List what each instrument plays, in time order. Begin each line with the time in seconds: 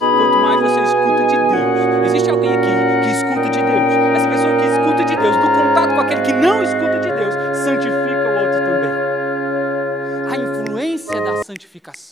Already playing: bassoon B2, french horn D#4, clarinet G#4, oboe G#4, flute B5
0.15 french horn C#4
0.61 french horn B3, flute G#5
1.07 french horn D#4
1.53 bassoon A#2, french horn C#4, clarinet F#4, flute F#5
2.45 french horn C#4, oboe A#4, flute F#5
3.35 bassoon A#2, french horn C#4, oboe D#4, clarinet A#4, flute G5
4.71 flute G#5
5.15 bassoon G#2, french horn C#4, oboe F4, clarinet C#5, flute A#5
5.88 flute G#5
6.08 french horn C4, oboe F#4, clarinet D#5, flute F5
6.86 flute D#5
7.06 bassoon C#3, french horn C#4, oboe F4, flute C#5, clarinet F5
11.06 bassoon G#2, french horn D#4, clarinet G#4, oboe D#5, flute C6